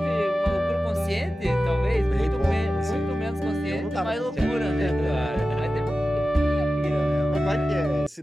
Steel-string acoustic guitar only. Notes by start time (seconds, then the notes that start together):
Already playing: E2 G3 G4
0.00 D4
0.46 E2
0.96 G3
1.44 G4
1.93 D4
2.44 G3
2.92 D4
3.42 D4
3.91 D4
4.39 D3 A3 D4 F#4
4.89 D4
5.39 F#4
5.87 F#4
6.36 D4
6.84 F#4
7.35 F#4
7.84 F#4